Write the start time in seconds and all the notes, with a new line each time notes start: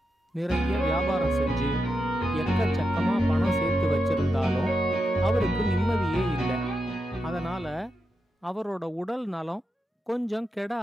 0.49 C#2 C#3 G#3 B3 F4
0.75 B3 C#5
0.98 C#3 G#3 B3 F4
1.23 C#2 G#3 B3 F4
1.47 A#1 C#3 G#3 B3 F4 B4
1.72 B1 G#3 B3 D#4 F4
1.85 F4 A#4
1.97 B3
2.21 F1 G#3 B3 F4 G#4
2.46 F#1 F#3 A#3 C#4 F4 F#4
2.71 C#4 A#4
2.94 F#3 A#3 C#4 F4
3.19 F#1 A#3 C#4 D#4 F4
3.32 F4
3.44 F1 F#3 A#3 C#4 F4 C#5
3.68 F#1 A#3 C#4 F4
3.93 C#4
4.17 F#1 F#3 A#3 D#4 F#4
4.41 F#3 A#3 D#4 F#4
4.66 D#4 C#5
4.90 F#3 A#3 D#4 F#4
5.15 F#1 A#3 D#4 F#4
5.39 A#1 F#3 A#3 C#4 D#4 F#4 B4
5.53 D#4
5.64 F#1 A#3 D#4 F#4
5.78 A#4
5.90 D#4
6.13 B1 B2 B3 D#4 F#4 G#4
6.38 B2 F#3 B3 D#4 F#4
6.62 D#4 G#4
6.87 F#3 B3 D#4 F#4
7.12 B1 B3 D#4 F#4
7.18 F#4
7.36 B1 F#3 B3 D#4 F#4
7.61 G#1 B3 D#4 F#4
7.85 D#4
8.10 A#1 B3 D#4 F#4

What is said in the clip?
நிறைய வியாபாரம் செஞ்சு எக்கச்சக்கமா பணம் சேர்த்து வச்சிருந்தாலும் அவருக்கு நிம்மதியே இல்லை. அதனால அவரோட உடல் நலம் கொஞ்சம் கெட